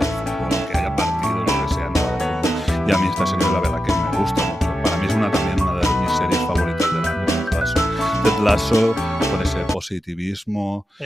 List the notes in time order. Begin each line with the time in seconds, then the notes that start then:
0.00 A1 A2 E3 A3 C#4 E4 A4 E5, kick, snare, closed hi-hat
0.26 C#4 E4 A4 G5, closed hi-hat
0.38 B1
0.49 C#4 E4 A4 E5, snare, closed hi-hat
0.74 A1 A2 G3 C#4 E4 G4 A4 E5 G5, kick, closed hi-hat
0.87 C#2
0.98 E2 A5, snare, closed hi-hat
1.23 A2 C#4 G4 A4 E5 C#6, closed hi-hat
1.46 C#2 C#4 G4 A4 E5 B5, snare, closed hi-hat
1.71 C2 C#4 G4 A4 E5, kick, closed hi-hat
1.95 B1 B2 F#3 B3 D#4 F#4 A4 D#5, kick, snare, closed hi-hat
2.19 D#2 B3 F#4 A4 C#5, closed hi-hat
2.43 B3 D#4 F#4 A4 D#5, snare, closed hi-hat
2.68 E2 E3 G3 B3 E4 G4 E5, kick, closed hi-hat
2.92 B5, snare, closed hi-hat
3.16 F#2 B3 E4 G4 E5 C#6, closed hi-hat
3.39 E2 G3 B3 E4 G4 E5, snare, closed hi-hat
3.44 B5
3.64 A#1 B3 E4 G4 G5, kick, closed hi-hat
3.88 A1 A2 A3 C#4 E4 A4 E5 B5, kick, snare, closed hi-hat
4.07 G#5
4.12 C#4 E4 A4 G5 A5, closed hi-hat
4.25 B1
4.36 C#4 E4 A4 G5, snare, closed hi-hat
4.60 A1 A2 C#4 G4 A4 C#5 E5, kick, closed hi-hat
4.74 C#2
4.85 E2, snare, closed hi-hat
5.09 A2 C#4 G4 A4 E5, closed hi-hat
5.33 C#2 C#4 G4 A4 E5, snare, closed hi-hat
5.57 C2 C#4 G4 A4 E5, kick, closed hi-hat
5.61 C#6
5.81 B1 B2 B3 D#4 F#4 A4 B4 D#5, kick, snare, closed hi-hat
5.86 B5
6.06 D#2 B3 F#4 A4 D#5 B5, closed hi-hat
6.31 B3 D#4 F#4 A4 F#5, snare, closed hi-hat
6.55 E2 E3 B3 E4 G4 B4 D#5 G6, kick, closed hi-hat
6.61 E5
6.79 E6, snare, closed hi-hat
6.92 E3
7.03 E2 B3 E4 G4 E5 G6, closed hi-hat
7.16 F#2
7.27 E2 G3 B3 E4 G4 C#5, snare, closed hi-hat
7.47 G6
7.52 A#1 B3 E4 G4 E5, kick, closed hi-hat
7.61 F#6
7.75 A1 A2 A3 C#4 E4 A4 E5 A5 E6, kick, snare, closed hi-hat
7.98 C#4 E4 A4 E5 C#6, closed hi-hat
8.13 B1, snare
8.23 C#4 E4 A4 F#5 B5, snare, closed hi-hat
8.48 A1 A2 A3 C#4 E4 G4 A4 C#5 E5 C#6, kick, closed hi-hat
8.62 C#2
8.73 A2, snare, closed hi-hat
8.96 E2 C#4 G4 A4 G5, closed hi-hat
9.20 C#2 C#4 G4 A4 E5, snare, closed hi-hat
9.45 C2 C#4 G4 A4 E5, kick, closed hi-hat
9.68 B1 B2 B3 D#4 F#4 A4 B4 D#5 A5 D#6, kick, snare, closed hi-hat